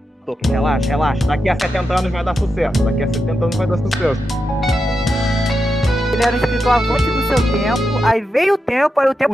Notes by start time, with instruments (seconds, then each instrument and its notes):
0.42 analog synth bass A1, tine electric piano B2 A3 B3, kick, closed hi-hat
0.48 tine electric piano G#4 C#5
0.83 closed hi-hat
1.21 analog synth bass G#1, kick, closed hi-hat
1.60 analog synth bass B1, finger snap, closed hi-hat
1.97 closed hi-hat
2.36 analog synth bass G#1, kick, closed hi-hat
2.72 tine electric piano B2 A3, kick, closed hi-hat
2.76 analog synth bass A1, tine electric piano B3 G#4 C#5
3.14 closed hi-hat
3.52 analog synth bass G#1, closed hi-hat
3.91 finger snap, closed hi-hat
4.30 tine electric piano F#5 B5, closed hi-hat
4.49 tine electric piano C#5 G#5
4.63 lead electric guitar F#5
4.69 tine electric piano C#5 F#5, kick, closed hi-hat
4.73 lead electric guitar E5
4.88 tine electric piano B4 E5
5.03 tine electric piano A2 A3, kick, closed hi-hat, crash
5.07 analog synth bass A1, tine electric piano B3 G#5
5.12 tine electric piano C#5
5.46 lead electric guitar C#5, closed hi-hat
5.83 analog synth bass A1, kick, closed hi-hat
5.88 lead electric guitar B4
6.22 finger snap, closed hi-hat
6.60 lead electric guitar A4, closed hi-hat
6.99 kick, closed hi-hat
7.34 analog synth bass A1, tine electric piano A2 A3, kick, closed hi-hat
7.39 tine electric piano B3 G#4 C5, lead electric guitar G#4
7.50 tine electric piano C#5
7.76 closed hi-hat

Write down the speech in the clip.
Tolkien, relaxa, relaxa, daqui a 70 anos vai dar sucesso, daqui a 70 anos vai dar sucesso. Ele era um escritor avante do seu tempo, aí veio o tempo, aí o tempo